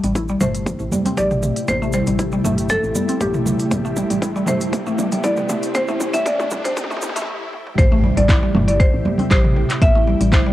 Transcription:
Already playing: ambient pad C3 A3 E4 G4, riser
0.04 fm bass A1, synth pluck G3, closed hi-hat, cabasa
0.15 synth pluck E4, kick, closed hi-hat, mid tom, cabasa
0.28 synth pluck G3, cabasa
0.41 fm bass G1, synth pluck A3, marimba C5, mid tom, low conga, cabasa
0.55 closed hi-hat, cabasa
0.66 kick, closed hi-hat, mid tom, high conga, cabasa
0.79 fm bass A1, cabasa
0.91 synth pluck G3, high conga, low conga, cabasa
1.05 synth pluck C4, closed hi-hat, low conga, cabasa
1.17 fm bass A1, synth pluck G4, marimba D5, kick, closed hi-hat, mid tom, low conga, cabasa
1.31 mid tom, cabasa
1.43 mid tom, cabasa
1.56 closed hi-hat, cabasa
1.68 fm bass A1, marimba C5, kick, closed hi-hat, mid tom, high conga, cabasa
1.82 synth pluck A3, cabasa
1.93 synth pluck G3, marimba C5, cabasa
2.07 fm bass A1, synth pluck G3, closed hi-hat, cabasa
2.19 synth pluck E4, kick, closed hi-hat, mid tom, cabasa
2.32 synth pluck G3, cabasa
2.44 fm bass G1, synth pluck A3, mid tom, low conga, cabasa
2.58 closed hi-hat, cabasa
2.69 marimba A4, kick, closed hi-hat, mid tom, high conga, cabasa
2.83 fm bass A1, cabasa
2.95 synth pluck G3, high conga, cabasa
3.08 synth pluck C4, closed hi-hat, cabasa
3.21 fm bass A1, synth pluck G4, kick, closed hi-hat, mid tom, high conga, cabasa
3.34 mid tom, cabasa
3.46 mid tom, low conga, cabasa
3.59 closed hi-hat, cabasa
3.71 fm bass A1, kick, closed hi-hat, mid tom, high conga, cabasa
3.85 synth pluck A3, cabasa
3.97 synth pluck G3, mid tom, cabasa
4.10 fm bass A1, synth pluck G3, closed hi-hat, cabasa
4.22 synth pluck E4, kick, closed hi-hat, mid tom, cabasa
4.36 synth pluck G3, cabasa
4.46 fm bass G1, synth pluck A3, marimba C5, mid tom, low conga, cabasa
4.61 closed hi-hat, cabasa
4.73 kick, closed hi-hat, mid tom, high conga, cabasa
4.87 fm bass A1, synth pluck A3, cabasa
4.99 synth pluck G3, mid tom, high conga, low conga, cabasa
5.12 synth pluck G3, closed hi-hat, low conga, cabasa
5.24 fm bass A1, synth pluck E4, marimba D5, kick, closed hi-hat, mid tom, low conga, cabasa
5.37 synth pluck G3, mid tom, cabasa
5.49 synth pluck A3, mid tom, cabasa
5.63 closed hi-hat, cabasa
5.75 fm bass A1, marimba C5, kick, closed hi-hat, mid tom, high conga, cabasa
5.88 synth pluck A3, mid tom, cabasa
6.00 synth pluck G3, mid tom, cabasa
6.14 fm bass A1, synth pluck G3, marimba E5, closed hi-hat, mid tom, cabasa
6.26 marimba D5, kick, closed hi-hat, mid tom, cabasa
6.39 synth pluck A3, mid tom, cabasa
6.51 fm bass G1, synth pluck G3, mid tom, low conga, cabasa
6.64 synth pluck G3, marimba C5, closed hi-hat, mid tom, cabasa
6.76 kick, closed hi-hat, mid tom, high conga, cabasa
6.84 mid tom
6.90 fm bass A1, synth pluck A3, mid tom, cabasa
6.96 mid tom
7.01 mid tom, high conga, cabasa
7.09 mid tom
7.16 synth pluck A3, closed hi-hat, mid tom, cabasa
7.22 mid tom
7.53 high tom
7.67 mid tom
7.78 fm bass A1, ambient pad C3 A3 E4 G4, marimba C5, kick, closed hi-hat, impact, high conga
7.92 synth pluck A3
8.04 synth pluck G3
8.17 fm bass A1, synth pluck G3, marimba D5, closed hi-hat
8.28 synth pluck E4, kick, clap, closed hi-hat, high conga
8.43 synth pluck G3
8.55 fm bass G1, synth pluck A3, mid tom, low conga
8.68 marimba D5, closed hi-hat
8.80 marimba C5, kick, closed hi-hat, high conga
8.94 fm bass A1
9.05 synth pluck G3, high conga, low conga
9.18 synth pluck C4, closed hi-hat, low conga
9.31 fm bass A1, synth pluck G4, marimba C5, kick, clap, closed hi-hat, low conga
9.44 mid tom
9.56 mid tom
9.70 clap, closed hi-hat
9.81 fm bass A1, marimba E5, kick, closed hi-hat, high conga
9.95 synth pluck A3
10.07 synth pluck G3
10.21 fm bass A1, synth pluck G3, closed hi-hat
10.32 synth pluck E4, marimba C5, kick, clap, closed hi-hat, high conga
10.46 synth pluck G3

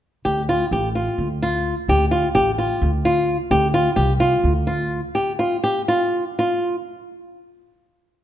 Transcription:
0.25 upright bass D2, nylon-string guitar G4
0.49 nylon-string guitar F4
0.71 upright bass A1, nylon-string guitar G4
0.95 nylon-string guitar F4
1.18 upright bass D2
1.43 nylon-string guitar F4
1.88 upright bass D2, nylon-string guitar G4
2.11 nylon-string guitar F4
2.35 upright bass A1, nylon-string guitar G4
2.58 nylon-string guitar F4
2.81 upright bass D2
3.05 nylon-string guitar F4
3.51 upright bass D2, nylon-string guitar G4
3.74 nylon-string guitar F4
3.96 upright bass C2, nylon-string guitar G4
4.20 nylon-string guitar F4
4.44 upright bass D2
4.67 nylon-string guitar F4
5.15 nylon-string guitar G4
5.39 nylon-string guitar F4
5.64 nylon-string guitar G4
5.88 nylon-string guitar F4
6.39 nylon-string guitar F4

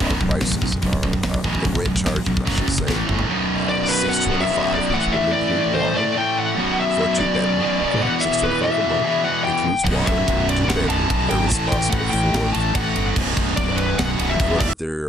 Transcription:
0.00 fingered electric bass B0, distorted electric guitar B1 F#2 B2, kick
0.11 kick
0.20 fingered electric bass B0, distorted electric guitar B1 F#2, kick
0.31 kick
0.41 fingered electric bass A1, distorted electric guitar B1 F#2, kick, snare, open hi-hat
0.52 kick
0.61 distorted electric guitar B1 F#2, fingered electric bass B1, kick
0.72 kick
0.82 fingered electric bass E1, distorted electric guitar B1 F#2, kick, open hi-hat
0.93 kick
1.03 fingered electric bass B0, distorted electric guitar B1 F#2, kick
1.13 kick
1.23 fingered electric bass B0, distorted electric guitar B1 F#2, kick, snare, open hi-hat
1.34 kick
1.44 fingered electric bass A1, distorted electric guitar B1 F#2 B2, kick
1.55 kick
1.65 fingered electric bass B0, distorted electric guitar B1 F#2, kick, open hi-hat
1.75 kick
1.85 fingered electric bass B0, distorted electric guitar B1 F#2, kick
1.96 kick
2.06 fingered electric bass A1, distorted electric guitar B1 F#2, kick, snare, open hi-hat
2.16 kick
2.26 fingered electric bass B1, distorted electric guitar B1 F#2, kick
2.37 kick
2.45 fingered electric bass F#1, distorted electric guitar F#2 C#3 F#3, kick, open hi-hat
2.58 kick
2.67 fingered electric bass F#1, distorted electric guitar F#2 C#3, kick
2.78 kick
2.87 fingered electric bass A1, distorted electric guitar A2 E3 A3, kick, snare
3.07 fingered electric bass G1, distorted electric guitar A2 E3 A3, mid tom
3.19 floor tom
3.27 distorted electric guitar B1 F#2 B2
3.69 lead electric guitar D5
3.88 lead electric guitar B4
4.09 lead electric guitar F#5
4.29 distorted electric guitar B1 F#2 B2
4.41 lead electric guitar E5
4.50 distorted electric guitar B1 F#2 B2
4.75 lead electric guitar D5
4.91 distorted electric guitar A2 E3 A3, lead electric guitar F#5
5.12 lead electric guitar E5
5.32 lead electric guitar D5
5.74 lead electric guitar C5
5.94 distorted electric guitar A2 E3 A3, lead electric guitar D5
6.14 distorted electric guitar A2 E3 A3, lead electric guitar G5
6.39 lead electric guitar F#5
6.55 distorted electric guitar B1 F#2 B2
6.80 lead electric guitar E5
7.02 lead electric guitar E5
7.19 lead electric guitar D5
7.59 distorted electric guitar B1 F#2 B2
7.80 distorted electric guitar B1 F#2 B2
7.99 distorted electric guitar E2 B2 E3, lead electric guitar F#5
8.21 lead electric guitar E5
8.44 lead electric guitar B4
8.61 lead electric guitar E5
9.02 distorted electric guitar E2 B2 E3
9.22 distorted electric guitar E2 B2 E3, lead electric guitar F#5
9.44 lead electric guitar G5
9.84 fingered electric bass B0, distorted electric guitar B1 F#2 B2, lead electric guitar F#5, kick, crash
10.06 fingered electric bass B0, lead electric guitar E5, kick, ride
10.28 fingered electric bass B0, kick, ride
10.49 lead electric guitar D5, ride
10.67 fingered electric bass B0, lead electric guitar F#5, snare, ride
10.88 fingered electric bass B0, distorted electric guitar B1 F#2 B2, lead electric guitar A5, ride
11.07 distorted electric guitar B1 F#2 B2, fingered electric bass B1, kick, ride
11.29 fingered electric bass G#1, lead electric guitar G5, ride
11.48 fingered electric bass A1, distorted electric guitar A2 E3, lead electric guitar A5, kick, ride
11.53 distorted electric guitar A3
11.69 fingered electric bass A1, lead electric guitar G5, kick, ride
11.90 fingered electric bass A1, lead electric guitar F#5, kick, ride
12.10 fingered electric bass A1, lead electric guitar G5, ride
12.34 fingered electric bass A1, snare, ride
12.53 fingered electric bass A1, distorted electric guitar A2 E3 A3, lead electric guitar A5, ride
12.72 distorted electric guitar A2 E3 A3, lead electric guitar F#5, kick, ride
12.96 fingered electric bass G1, ride
13.14 fingered electric bass B0, distorted electric guitar B1 F#2 B2, kick, crash
13.37 fingered electric bass B0, kick, ride
13.57 fingered electric bass B0, lead electric guitar D5, kick, ride
13.76 lead electric guitar B4, ride
13.98 fingered electric bass B0, lead electric guitar F#5, snare, ride
14.18 fingered electric bass B0, distorted electric guitar B1 F#2 B2, ride
14.30 lead electric guitar E5
14.38 fingered electric bass D#1, distorted electric guitar B1 F#2 B2, kick, ride
14.57 fingered electric bass E1, distorted electric guitar E2 B2 E3, lead electric guitar D5, kick, crash
14.69 lead electric guitar E5

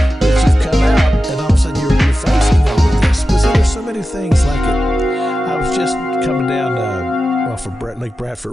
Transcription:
Already playing: ambient pad D#4 G#4 A#4 D#5 A#5, string machine F6
0.10 synth arpeggio sound D#4, closed hi-hat, tambourine
0.21 fm bass G#1, analog polysynth C4 G#4 F#5, synth arpeggio sound G#4, synth pluck C5, closed hi-hat, open hi-hat, tambourine
0.36 analog polysynth C4 G#4 F#5, synth arpeggio sound G#4, snare, closed hi-hat, tambourine
0.47 synth arpeggio sound D#4, kick, closed hi-hat, tambourine
0.61 synth arpeggio sound D#5, closed hi-hat, tambourine, high bongo
0.72 fm bass G#1, analog polysynth C4 G#4 F5, synth arpeggio sound C4, synth pluck A#4, closed hi-hat, open hi-hat, tambourine
0.82 ambient pad C6
0.87 synth arpeggio sound D#4, closed hi-hat, tambourine
0.98 fm bass F#1, synth arpeggio sound G#4, synth pluck D#5, kick, snare, clap, closed hi-hat, tambourine
1.13 fm bass G#1, synth arpeggio sound G#4, tambourine
1.24 synth arpeggio sound D#4, closed hi-hat, open hi-hat, tambourine
1.38 synth arpeggio sound D#5, closed hi-hat, open hi-hat, tambourine
1.49 fm bass G#1, synth arpeggio sound C4, kick, closed hi-hat, tambourine
1.64 synth arpeggio sound D#4, closed hi-hat, tambourine
1.75 synth arpeggio sound G#4, closed hi-hat, open hi-hat, tambourine, low conga
1.90 fm bass F#1, analog polysynth C4 G#4 G#5, synth arpeggio sound G#4, closed hi-hat, tambourine, high conga
2.01 synth arpeggio sound D#4, kick, snare, clap, closed hi-hat, tambourine
2.15 synth arpeggio sound D#5, closed hi-hat, tambourine
2.26 fm bass G#1, analog polysynth C4 G#4 F#5, synth arpeggio sound C4, snare, closed hi-hat, open hi-hat, tambourine
2.34 snare, closed hi-hat
2.41 analog polysynth C4 G#4 G#5, synth arpeggio sound D#4, synth pluck F#5, snare, closed hi-hat, tambourine
2.46 snare, closed hi-hat
2.52 synth arpeggio sound G#4, kick, closed hi-hat, tambourine
2.67 synth arpeggio sound G#4, snare, closed hi-hat, open hi-hat, tambourine
2.78 fm bass D#2, analog polysynth C4 G#4 F#5, synth arpeggio sound D#4, synth pluck A#5, kick, open hi-hat, tambourine
2.92 fm bass G#1, synth arpeggio sound D#5, closed hi-hat, tambourine
3.03 synth arpeggio sound C4, kick, snare, clap, closed hi-hat, tambourine
3.18 synth arpeggio sound D#4, closed hi-hat, tambourine
3.29 fm bass G#1, synth arpeggio sound G#4, synth pluck G#5, closed hi-hat, open hi-hat, tambourine
3.43 analog polysynth C4 F#4 F5, synth arpeggio sound G#4, synth pluck G#5, closed hi-hat, tambourine
3.54 fm bass D#1, analog polysynth C4 F#4 F5, synth arpeggio sound C4, ambient pad D#4, kick, snare
3.63 ambient pad A#4
3.71 ambient pad F5
3.78 ambient pad F#4
4.31 fm bass D#1, analog polysynth C4 F#4 F5, synth arpeggio sound C4, kick, crash

